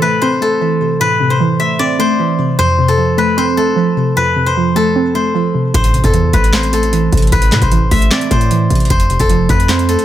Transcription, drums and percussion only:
5.74 kick loud
5.74 closed hi-hat medium
5.84 closed hi-hat medium
5.94 closed hi-hat medium
6.04 kick medium
6.04 closed hi-hat medium
6.14 closed hi-hat medium
6.33 kick medium
6.33 closed hi-hat medium
6.44 closed hi-hat medium
6.53 snare loud
6.53 clap medium
6.53 closed hi-hat medium
6.63 closed hi-hat medium
6.73 closed hi-hat medium
6.83 closed hi-hat medium
6.93 closed hi-hat medium
7.12 kick loud
7.12 closed hi-hat medium
7.17 closed hi-hat medium
7.22 closed hi-hat medium
7.27 closed hi-hat medium
7.32 kick loud
7.32 closed hi-hat medium
7.42 closed hi-hat medium
7.52 snare loud
7.52 clap medium
7.52 closed hi-hat medium
7.62 kick medium
7.62 closed hi-hat medium
7.72 closed hi-hat medium
7.91 kick medium
7.91 open hi-hat medium
8.02 closed hi-hat medium
8.11 snare loud
8.11 clap medium
8.11 closed hi-hat medium
8.21 closed hi-hat medium
8.31 kick medium
8.31 closed hi-hat medium
8.41 closed hi-hat medium
8.51 closed hi-hat medium
8.70 closed hi-hat medium
8.75 closed hi-hat medium
8.80 closed hi-hat medium
8.85 closed hi-hat medium
8.90 kick loud
8.90 closed hi-hat medium
9.00 closed hi-hat medium
9.10 closed hi-hat medium
9.19 kick medium
9.19 closed hi-hat medium
9.29 closed hi-hat medium
9.49 kick loud
9.49 closed hi-hat medium
9.60 closed hi-hat medium
9.69 snare loud
9.69 clap medium
9.69 closed hi-hat medium
9.79 closed hi-hat medium
9.89 closed hi-hat medium
9.99 closed hi-hat medium

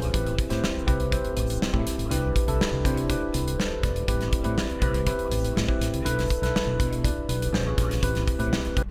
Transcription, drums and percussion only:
0.02 closed hi-hat soft
0.14 kick medium
0.14 closed hi-hat medium
0.26 closed hi-hat soft
0.39 kick medium
0.39 closed hi-hat medium
0.50 snare soft
0.50 closed hi-hat soft
0.64 snare medium
0.88 kick medium
0.88 closed hi-hat medium
1.00 closed hi-hat soft
1.12 kick medium
1.12 closed hi-hat medium
1.25 closed hi-hat soft
1.37 closed hi-hat medium
1.50 closed hi-hat soft
1.62 snare loud
1.74 kick medium
1.87 snare soft
1.87 closed hi-hat medium
1.99 closed hi-hat soft
2.11 closed hi-hat medium
2.36 kick medium
2.36 closed hi-hat medium
2.48 closed hi-hat soft
2.61 snare loud
2.85 kick medium
2.85 closed hi-hat medium
2.97 closed hi-hat soft
3.10 kick medium
3.10 closed hi-hat medium
3.34 closed hi-hat medium
3.48 closed hi-hat soft
3.60 snare medium
3.83 kick medium
3.83 snare soft
3.83 closed hi-hat medium
3.96 closed hi-hat soft
4.08 kick medium
4.08 closed hi-hat medium
4.21 snare soft
4.21 closed hi-hat soft
4.33 kick medium
4.33 closed hi-hat medium
4.44 closed hi-hat soft
4.58 snare medium
4.70 closed hi-hat soft
4.82 kick medium
4.82 closed hi-hat medium
4.94 closed hi-hat soft
5.07 kick medium
5.07 closed hi-hat medium
5.19 closed hi-hat soft
5.32 closed hi-hat medium
5.45 closed hi-hat soft
5.57 snare loud
5.69 kick medium
5.81 snare soft
5.81 closed hi-hat medium
5.94 closed hi-hat soft
6.06 closed hi-hat medium
6.19 snare soft
6.19 closed hi-hat soft
6.30 kick medium
6.30 closed hi-hat medium
6.43 snare soft
6.43 closed hi-hat soft
6.56 snare loud
6.80 kick medium
6.80 closed hi-hat medium
6.93 closed hi-hat soft
7.04 kick medium
7.04 closed hi-hat medium
7.29 closed hi-hat medium
7.42 closed hi-hat soft
7.54 snare loud
7.78 kick medium
7.78 snare soft
7.78 closed hi-hat medium
7.91 snare soft
7.91 closed hi-hat soft
8.03 kick loud
8.03 closed hi-hat medium
8.15 snare soft
8.15 closed hi-hat soft
8.28 kick medium
8.28 closed hi-hat medium
8.40 closed hi-hat soft
8.53 snare loud
8.65 closed hi-hat soft
8.77 kick medium
8.77 closed hi-hat medium

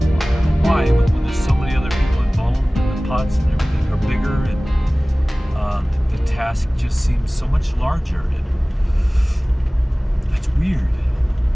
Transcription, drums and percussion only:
0.01 closed hi-hat medium
0.21 clap loud
0.21 closed hi-hat medium
0.43 closed hi-hat soft
0.64 closed hi-hat medium
0.86 closed hi-hat medium
1.07 kick loud
1.07 closed hi-hat medium
1.28 closed hi-hat soft
1.49 kick loud
1.49 closed hi-hat loud
1.70 closed hi-hat medium
1.91 clap loud
1.91 closed hi-hat medium
2.12 closed hi-hat soft
2.33 kick medium
2.33 closed hi-hat medium
2.54 closed hi-hat medium
2.75 kick loud
2.75 closed hi-hat medium
2.96 closed hi-hat soft
3.18 closed hi-hat loud
3.40 closed hi-hat medium
3.60 clap loud
3.60 closed hi-hat medium
3.81 closed hi-hat soft
4.02 closed hi-hat medium
4.24 closed hi-hat medium
4.45 kick loud
4.45 closed hi-hat medium
4.67 closed hi-hat soft
4.87 kick medium
4.87 closed hi-hat loud
5.09 closed hi-hat medium
5.29 clap loud
5.29 closed hi-hat medium
5.51 closed hi-hat soft
5.71 closed hi-hat medium
5.92 closed hi-hat medium
6.14 kick loud
6.14 closed hi-hat medium
6.35 closed hi-hat soft
6.56 closed hi-hat loud
6.77 closed hi-hat medium
6.98 clap loud
6.98 closed hi-hat medium
7.20 closed hi-hat soft
7.40 closed hi-hat medium
7.62 closed hi-hat medium
7.83 kick loud
7.83 closed hi-hat medium
8.04 closed hi-hat soft
8.25 kick loud
8.25 closed hi-hat medium
8.46 clap soft
8.46 closed hi-hat medium
8.67 clap loud
8.67 closed hi-hat medium
8.88 closed hi-hat soft
9.10 kick medium
9.10 closed hi-hat loud
9.31 closed hi-hat medium

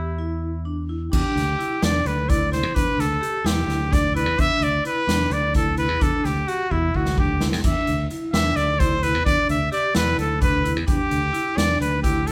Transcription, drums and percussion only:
1.13 kick loud
1.13 crash medium
1.37 snare soft
1.37 closed hi-hat medium
1.60 closed hi-hat medium
1.82 snare loud
1.82 closed hi-hat medium
2.06 closed hi-hat medium
2.29 kick loud
2.29 closed hi-hat medium
2.53 snare soft
2.53 closed hi-hat medium
2.76 kick medium
2.76 closed hi-hat medium
3.00 snare soft
3.00 closed hi-hat medium
3.23 closed hi-hat medium
3.46 snare loud
3.46 closed hi-hat medium
3.70 snare soft
3.70 closed hi-hat medium
3.93 kick loud
3.93 snare soft
3.93 closed hi-hat medium
4.16 closed hi-hat medium
4.38 kick loud
4.38 closed hi-hat medium
4.62 closed hi-hat medium
4.85 closed hi-hat medium
5.09 snare loud
5.09 closed hi-hat medium
5.31 closed hi-hat medium
5.54 kick loud
5.54 closed hi-hat medium
5.77 closed hi-hat medium
6.01 kick loud
6.01 closed hi-hat medium
6.25 snare soft
6.25 closed hi-hat medium
6.48 closed hi-hat medium
6.71 kick medium
6.94 kick medium
7.06 snare medium
7.18 kick loud
7.41 snare medium
7.52 snare medium
7.64 kick loud
7.64 closed hi-hat medium
7.64 crash medium
7.87 closed hi-hat medium
8.10 closed hi-hat medium
8.34 snare loud
8.34 closed hi-hat medium
8.57 closed hi-hat medium
8.80 kick loud
8.80 closed hi-hat medium
9.03 closed hi-hat medium
9.26 kick loud
9.26 closed hi-hat medium
9.49 closed hi-hat medium
9.72 closed hi-hat medium
9.95 snare loud
9.95 closed hi-hat medium
10.19 closed hi-hat medium
10.41 kick loud
10.41 closed hi-hat medium
10.65 closed hi-hat medium
10.87 kick loud
10.87 closed hi-hat medium
11.11 closed hi-hat medium
11.34 closed hi-hat medium
11.58 snare loud
11.58 closed hi-hat medium
11.81 closed hi-hat medium
12.04 kick loud
12.04 closed hi-hat medium
12.27 closed hi-hat medium

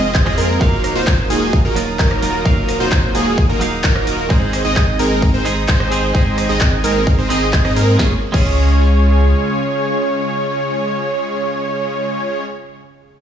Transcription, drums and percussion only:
0.15 kick loud
0.15 clap loud
0.26 cross-stick medium
0.38 open hi-hat loud
0.61 kick loud
0.61 ride medium
0.84 cross-stick medium
0.84 open hi-hat loud
0.84 ride medium
1.07 kick loud
1.07 clap loud
1.07 ride medium
1.30 open hi-hat loud
1.30 ride medium
1.53 kick loud
1.53 ride medium
1.76 open hi-hat loud
1.76 ride medium
1.99 kick loud
1.99 clap loud
1.99 ride medium
2.11 cross-stick medium
2.22 open hi-hat loud
2.22 ride medium
2.45 kick loud
2.45 ride medium
2.69 cross-stick medium
2.69 open hi-hat loud
2.69 ride medium
2.92 kick loud
2.92 clap loud
2.92 ride medium
3.15 open hi-hat loud
3.15 ride medium
3.38 kick loud
3.38 ride medium
3.61 open hi-hat loud
3.61 ride medium
3.84 kick loud
3.84 clap loud
3.96 cross-stick medium
4.07 open hi-hat loud
4.07 ride medium
4.30 kick loud
4.30 ride medium
4.53 cross-stick medium
4.53 open hi-hat loud
4.53 ride medium
4.76 kick loud
4.76 clap loud
4.76 ride medium
4.99 open hi-hat loud
4.99 ride medium
5.22 kick loud
5.22 ride medium
5.46 open hi-hat loud
5.46 ride medium
5.68 kick loud
5.68 clap loud
5.68 ride medium
5.80 cross-stick medium
5.92 open hi-hat loud
5.92 ride medium
6.15 kick loud
6.15 ride medium
6.38 cross-stick medium
6.38 open hi-hat loud
6.38 ride medium
6.61 kick loud
6.61 clap loud
6.61 ride medium
6.84 open hi-hat loud
6.84 ride medium
7.07 kick loud
7.07 ride medium
7.30 open hi-hat loud
7.30 ride medium
7.53 kick loud
7.53 clap loud
7.53 ride medium
7.65 cross-stick medium
7.76 open hi-hat loud
7.76 ride medium
7.99 kick loud
7.99 snare medium
8.34 kick loud
8.34 crash medium

